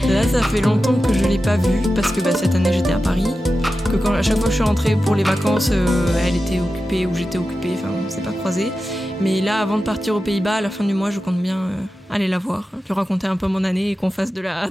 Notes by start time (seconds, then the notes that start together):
Already playing: A1 C3 E3 A4 E5 A5
0.03 E3 C4 C5, closed hi-hat
0.23 G1 E3 B3 B4, closed hi-hat
0.43 E3, clap, closed hi-hat
0.50 closed hi-hat
0.57 closed hi-hat
0.63 A2 A3 C4 A4, cross-stick, closed hi-hat
0.84 C4 C5, closed hi-hat
1.04 A1 B3 E4 B4, closed hi-hat
1.09 closed hi-hat
1.14 closed hi-hat
1.19 closed hi-hat
1.24 F1 F3 C4 C5 F5, closed hi-hat
1.44 F2 C4, closed hi-hat
1.64 F1 F3 B3 B4, closed hi-hat
1.84 F3 A3 A4, closed hi-hat
2.04 F3, clap, closed hi-hat
2.09 closed hi-hat
2.14 closed hi-hat
2.20 closed hi-hat
2.24 C4 D4 D5, closed hi-hat
2.31 cross-stick, closed hi-hat
2.38 closed hi-hat
2.45 F2 C4, closed hi-hat
2.65 C4 F4 C5, closed hi-hat
2.85 E1 E3 D4 D5 E5 B5, closed hi-hat
3.05 E1 B3, closed hi-hat
3.25 E3 C4 C5, closed hi-hat
3.45 E1 E3 B3 B4, closed hi-hat
3.65 E3, clap, closed hi-hat
3.72 closed hi-hat
3.79 closed hi-hat
3.85 E1 A3 B3 A4, cross-stick, closed hi-hat
4.06 B3 B4, closed hi-hat
4.16 E2
4.26 E1 A3 E4 A4, closed hi-hat
4.31 closed hi-hat
4.36 closed hi-hat
4.41 closed hi-hat
4.46 G1 D3 B3 G4 B4 D5, closed hi-hat
4.66 D2 B3, closed hi-hat
4.86 G2 D3 A3 A4, closed hi-hat
5.06 D3 G3 G4, closed hi-hat
5.27 D3, clap, closed hi-hat
5.32 closed hi-hat
5.37 closed hi-hat
5.42 closed hi-hat
5.46 C4 D4 C5, closed hi-hat
5.57 cross-stick
5.67 G1 B3, closed hi-hat
5.87 B3 D4 B4, open hi-hat
6.01 E3
6.05 A1 A3 C4 E4 A4 E5, crash
6.09 C4 E4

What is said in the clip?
Là, ça fait longtemps que je l'ai pas vue parce que bah, cette année j'étais à Paris. Que quand à chaque fois que je suis rentrée pour les vacances, euh, elle était occupée ou j'étais occupée, enfin on s'est pas croisé. Mais là, avant de partir aux Pays-Bas, à la fin du mois, je compte bien euh, aller la voir, lui raconter un peu mon année et qu'on fasse de la